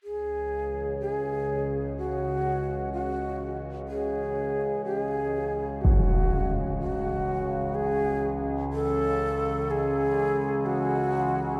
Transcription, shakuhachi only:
0.03 G#4
1.00 G#4
1.97 F#4
2.93 F#4
3.88 G#4
4.85 G4
5.02 G#4
5.81 F#4
6.79 F#4
7.75 G#4
8.73 A4
9.71 G#4
10.66 F#4

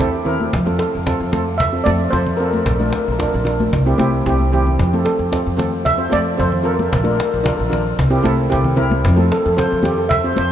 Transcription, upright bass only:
0.01 E2
0.54 F2
0.95 F2
1.20 F2
1.86 F2
2.13 F2
2.67 A#1
3.08 A#1
3.34 A#1
3.73 C2
3.98 C2
4.27 C2
4.79 F2
5.19 F2
5.46 F2
6.13 F2
6.40 F2
6.93 A#1
7.33 A#1
7.59 A#1
7.99 C2
8.25 C2
8.53 C2
9.05 F2
9.46 F2
9.72 F2
10.38 F2

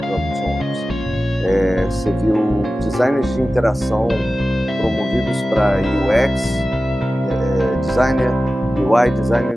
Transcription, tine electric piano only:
Already playing: C#3 G#3 C#4 F4 A#4 C#5
0.02 G#3 C#4 F4 D#5
0.31 G#3 C#4 F4 C5
0.59 G#3 C#4 F4 C#5
0.89 A#2 A#3 C#4 F4 C#5
1.47 A#3 C#4 F4 C5
1.77 A#3 C#4 F4 C5
2.05 A#3 C#4 F4 C#5
2.34 A#3 C#4 F4 G4
2.64 A#3 C#4 F4 C#5
2.93 A#3 C#4 F4 G4
3.22 C3 G3 C4 E4 C5
3.81 G3 C4 E4 C5
4.10 G3 C4 E4 A#4
4.39 G3 C4 E4 G4
4.68 G3 C4 E4 C5
4.97 G3 C4 E4 C5
5.26 G3 C4 E4 A#4
5.55 C3 G3 C4 E4 C5
5.85 G3 C4 E4 A#4
6.13 G3 C4 E4 C5
6.43 G3 C4 E4 A#4
6.72 G3 C4 E4 A#4
7.01 G3 C4 E4 A#4
7.30 G3 C4 E4 C5
7.59 G3 C4 E4 C5
7.88 G3 C4 E4 C5
8.18 C3 G3 C4 E4 C5
8.46 G3 C4 E4 G4
8.76 G3 C4 E4 G4
9.05 G3 C4 E4 C5
9.34 G3 C4 E4 C5

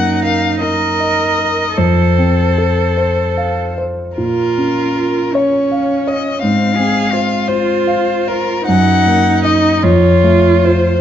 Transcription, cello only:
Already playing: D#4
0.62 A#4
1.77 A4
4.17 F4
5.35 C#4
6.41 C4
6.76 G#4
7.12 F4
8.67 D#4
9.83 F4

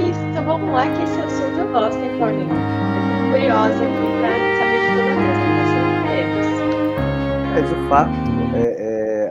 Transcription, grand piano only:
Already playing: G#2
0.07 D#3
0.37 C4
0.67 D#4
0.99 G#4
1.28 C5
1.59 G#4
1.89 C4
2.19 D#3
2.50 G#2
2.81 G3
3.12 A#3
3.41 E4
3.72 G4
4.00 A#4
4.31 G4
4.60 A#3
4.88 G3
5.16 G#2
5.47 D#3
5.75 C4
6.06 D#4
6.35 G#4
6.65 C5
6.97 C#2
7.29 C#4
7.62 F4 G#4
7.93 D#2
8.25 A#2
8.57 A#3

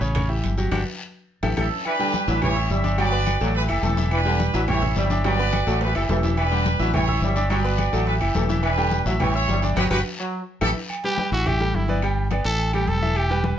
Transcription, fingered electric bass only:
0.01 A1
0.44 G1
0.72 G1
1.43 A1
1.58 A1
2.28 A1
2.70 G1
3.41 A1
3.69 F#1
3.83 E1
4.54 A1
4.96 G1
5.67 A1
5.95 F#1
6.09 E1
6.80 A1
7.22 G1
7.93 A1
8.21 F#1
8.35 E1
9.06 A1
9.48 G1
9.77 G1
9.91 G1
10.62 A1
11.32 A1
11.74 G1
12.45 A1
12.87 E1

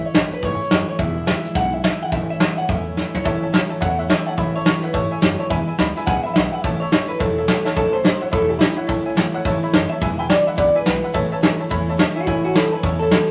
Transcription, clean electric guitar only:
0.06 C#5
0.34 B4
0.44 C#5
0.89 C#5
0.99 E5
1.28 E5
1.56 F#5
1.74 E5
1.85 E5
2.03 F#5
2.12 E5
2.30 E5
2.58 F#5
2.70 E5
3.15 C#5
3.26 E5
3.82 F#5
3.99 E5
4.10 E5
4.26 F#5
4.39 E5
4.56 C#5
4.66 C#5
4.83 B4
4.94 C#5
5.40 C#5
5.50 E5
6.07 F#5
6.24 E5
6.34 E5
6.52 F#5
6.62 E5
6.80 C#5
7.08 B4
7.19 A4
7.76 A4
7.93 C5
8.33 A4
8.49 G4
8.59 E4
8.77 E4
9.89 E5
10.19 G5
10.30 D5
10.47 E5
10.58 D5
10.76 B4
12.16 F#4
12.27 E4
12.44 F#4
12.55 A4
12.72 B4
12.83 C#5
13.00 A4

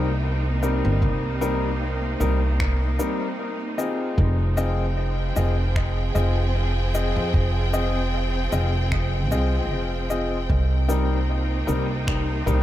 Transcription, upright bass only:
Already playing: C2
0.85 G1
1.02 C2
2.21 C2
4.18 F1
5.37 F1
6.15 F1
7.16 F2
7.34 F1
8.52 F1
9.31 C2
9.71 F1
10.50 C2
11.68 C2
12.47 C2

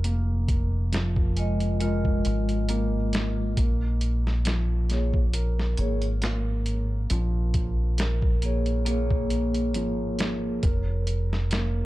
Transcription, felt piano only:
Already playing: F3 A#4
0.04 A#3
0.92 F3
1.81 A#4
2.69 A#3
3.57 A#3
4.45 F3
5.34 A#4
6.22 A#3
7.10 F3
7.98 A#4
8.87 A#3
9.75 F3
10.63 A#4
11.51 A#3

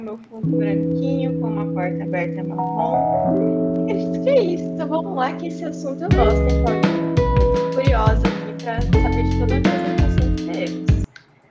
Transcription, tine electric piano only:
0.43 E3 C#4
0.49 D#4 B4
2.59 F#5 A#5
2.79 E5 G#5
2.94 D#5 F#5
3.13 C#5 E5
3.25 F3 C4
3.31 D#4 G4
3.41 A4
6.08 E3 C#4
6.15 B4 D#5
8.89 F3 C4
8.96 D#4 A4

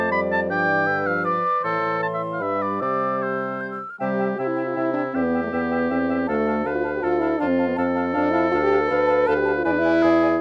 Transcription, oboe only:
Already playing: A5
0.12 B5
0.32 A5
0.51 G5
1.07 F5
1.25 D5
1.64 A4
2.03 A5
2.14 E5
2.33 F5
2.42 E5
2.62 D5
2.82 D5
3.22 C5
4.01 G4
4.40 E4
5.15 G4
6.28 A4
6.66 B4
7.04 A4
7.41 F4
7.78 A4
9.27 B4
9.65 B4
10.02 G#4

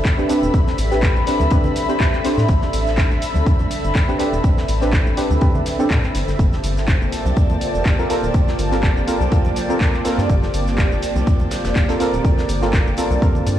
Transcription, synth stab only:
0.18 C4 D4 G4 B4
0.29 C4 D4 G4 B4
0.91 C4 D4 G4 B4
1.27 C4 D4 G4 B4
1.51 C4 D4 G4 B4
1.88 C4 D4 G4 C5
2.24 C4 D4 G4 C5
4.08 C4 D4 G4 B4
4.19 C4 D4 G4 B4
4.81 C4 D4 G4 B4
5.17 C4 D4 G4 B4
5.41 C4 D4 G4 B4
5.79 C4 D4 G4 A4
7.98 C4 F4 A4 A#4
8.09 C4 F4 A4 A#4
8.71 C4 F4 A4 A#4
9.07 C4 F4 A4 A#4
9.31 C4 F4 A4 A#4
9.69 C4 F4 A4 A#4
10.04 C4 F4 A4 A#4
11.88 C4 F4 A4 A#4
11.99 C4 F4 A4 A#4
12.62 C4 F4 A4 A#4
12.97 C4 F4 A4 A#4
13.22 C4 F4 A4 A#4

